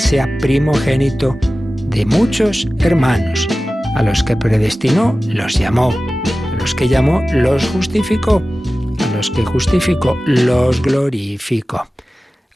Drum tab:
HH |x-x-x-x-x-x-x-x-|x-x-x-x-x-x-x-x-|x-x-x-x-x-x-x-x-|x-x-x-x-x-x-x---|
TB |----x-------x---|----x-------x---|----x-------x---|----x-------x---|
SD |----o-------o---|----o-------o---|----o-------o---|--o-o-------o-oo|
BD |o-------o-------|o-------o-------|o-------o-------|o-------o-------|